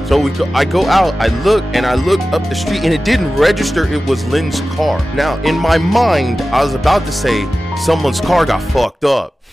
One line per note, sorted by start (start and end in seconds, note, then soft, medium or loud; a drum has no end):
0.00 1.06 G#3 medium
0.00 1.05 C4 medium
0.00 1.04 D#4 medium
0.00 1.03 G#4 medium
0.00 0.30 C5 medium
0.10 0.77 F2 medium
0.10 0.80 F3 medium
0.10 kick loud
0.10 closed hi-hat medium
0.35 closed hi-hat medium
0.58 closed hi-hat medium
0.80 1.24 G#1 medium
0.80 1.25 G#2 loud
0.80 snare loud
0.80 closed hi-hat medium
1.03 1.25 G#3 medium
1.03 1.27 C4 medium
1.03 1.28 D#4 medium
1.03 1.29 G#4 medium
1.03 closed hi-hat medium
1.26 1.93 G#1 medium
1.26 1.96 G#2 medium
1.26 2.93 G#3 medium
1.26 2.92 C4 medium
1.26 2.91 D#4 medium
1.26 kick loud
1.26 closed hi-hat medium
1.30 2.89 G#4 loud
1.51 closed hi-hat medium
1.74 2.22 G#5 medium
1.74 snare loud
1.74 closed hi-hat medium
1.97 2.62 F2 medium
1.97 2.66 F3 medium
1.97 kick loud
1.97 closed hi-hat medium
2.19 2.41 F#5 medium
2.19 closed hi-hat medium
2.42 2.67 F5 medium
2.42 closed hi-hat medium
2.65 3.10 G#1 medium
2.65 3.13 G#2 loud
2.65 3.09 D#5 medium
2.65 snare loud
2.65 closed hi-hat medium
2.90 3.12 G#3 medium
2.90 3.14 C4 medium
2.90 3.15 D#4 medium
2.90 3.16 G#4 medium
2.90 closed hi-hat medium
3.11 3.79 G#1 medium
3.11 3.82 G#2 medium
3.11 4.77 G#3 medium
3.11 4.76 C4 medium
3.11 4.01 D#5 medium
3.11 kick loud
3.11 closed hi-hat medium
3.15 4.75 D#4 loud
3.15 4.74 G#4 medium
3.37 closed hi-hat medium
3.60 snare loud
3.60 closed hi-hat medium
3.83 4.48 F2 medium
3.83 4.52 F3 loud
3.83 kick medium
3.83 closed hi-hat medium
4.07 closed hi-hat medium
4.30 closed hi-hat medium
4.53 4.96 F2 medium
4.53 4.99 F3 loud
4.53 snare loud
4.53 closed hi-hat medium
4.74 4.98 G#3 medium
4.74 4.98 C4 medium
4.74 5.00 D#4 medium
4.74 5.01 G#4 medium
4.74 closed hi-hat soft
4.98 5.65 G#1 medium
4.98 5.68 G#2 medium
4.98 6.63 G#3 medium
4.98 6.62 C4 medium
4.98 6.61 D#4 medium
4.98 6.60 G#4 medium
4.98 kick loud
4.98 closed hi-hat medium
5.23 closed hi-hat medium
5.46 5.93 A#5 loud
5.46 snare loud
5.46 closed hi-hat medium
5.69 6.34 F2 loud
5.69 6.38 F3 medium
5.69 kick loud
5.69 closed hi-hat medium
5.92 6.15 G#5 medium
5.92 closed hi-hat medium
6.15 6.39 F#5 medium
6.15 closed hi-hat medium
6.38 6.81 G#1 medium
6.38 6.83 G#2 medium
6.38 6.81 F5 medium
6.38 snare loud
6.38 closed hi-hat medium
6.60 6.82 G#3 medium
6.60 6.83 C4 medium
6.60 6.84 D#4 medium
6.60 6.85 G#4 medium
6.60 closed hi-hat medium
6.82 7.49 G#1 medium
6.82 7.53 G#2 medium
6.82 8.48 G#3 medium
6.82 8.46 C4 medium
6.82 8.45 D#4 medium
6.82 8.44 G#4 loud
6.82 kick loud
6.82 closed hi-hat medium
6.96 snare soft
7.07 closed hi-hat medium
7.29 7.72 C6 medium
7.29 snare loud
7.29 closed hi-hat medium
7.53 8.19 F2 medium
7.53 8.22 F3 loud
7.53 kick medium
7.53 closed hi-hat medium
7.72 7.96 A#5 medium
7.77 closed hi-hat medium
7.95 8.21 G#5 medium
8.00 closed hi-hat medium
8.18 8.63 D#5 medium
8.23 8.66 G#1 medium
8.23 8.68 G#2 medium
8.23 snare loud
8.23 closed hi-hat medium
8.44 8.67 G#3 medium
8.44 8.68 C4 medium
8.44 8.70 D#4 medium
8.44 8.70 G#4 medium
8.44 closed hi-hat medium
8.67 8.84 G#1 medium
8.67 8.84 G#2 loud
8.67 8.84 G#3 medium
8.67 8.84 C4 loud
8.67 8.84 D#4 medium
8.67 8.84 G#4 loud
8.67 kick medium
8.67 closed hi-hat medium